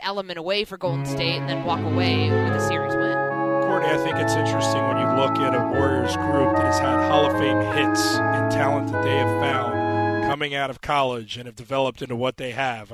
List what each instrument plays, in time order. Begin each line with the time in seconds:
0.85 cello section C#3, harp C#3
1.05 harp C#4, viola section C#4, violin section E4 G#4
1.25 cello section C#3, harp G#4
1.46 harp C#4, viola section C#4, violin section E4 G#4
1.66 cello section G#2, harp G#2, viola section C4, violin section F#4 A4
1.87 harp C4, viola section C4, violin section F#4 A4
2.07 cello section G#2, harp A4
2.28 harp C4, viola section C4, violin section F#4 A4, oboe A4
2.49 bassoon C#3, harp C#3, clarinet E4, oboe G#4, flute section G#5
2.70 harp E4
2.90 harp F#4, oboe G#4
3.11 harp E4
3.30 harp G#3, oboe C#5
3.51 harp E4
3.71 harp F#4, oboe B4
3.91 harp E4
4.11 harp A2, bassoon A3, clarinet C#4, oboe A4
4.32 harp E4
4.52 harp F#4, oboe C#5
4.72 harp E4
4.92 harp E3, oboe E5
5.12 harp E4
5.32 harp F#4
5.52 harp E4, oboe G#4
5.72 harp F#2, bassoon F#3, clarinet D#4, oboe A4, flute section A5
5.93 harp D#4
6.03 oboe B4
6.12 harp E4, oboe C#5
6.33 harp D#4, oboe C#5
6.53 harp F#2, oboe D#5
6.73 harp C#4
6.84 oboe E5
6.93 harp D#4, oboe D#5
7.13 harp D#4, oboe C#5
7.33 harp G#2, bassoon G#3, oboe C5, flute section G#5
7.53 harp D#4
7.64 oboe C5
7.72 harp E4, oboe G#4
7.93 harp D#4
8.13 harp A2, bassoon A3, clarinet C#4
8.32 harp C#4
8.53 harp D#4
8.73 harp C#4
8.93 harp G#2, bassoon G#3, clarinet E4, oboe B4, flute section G#5
9.13 harp B3
9.33 harp C#4
9.53 harp B3, oboe E5
9.73 harp G#2, clarinet E4, oboe G#5, flute section G#5
9.94 harp G#3
10.14 harp A3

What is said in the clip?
element away for Golden State and then walk away with a series win. Courtney, I think it's interesting when you look at a Warriors group that has had Hall of Fame hits and talent that they have found coming out of college and have developed into what they have.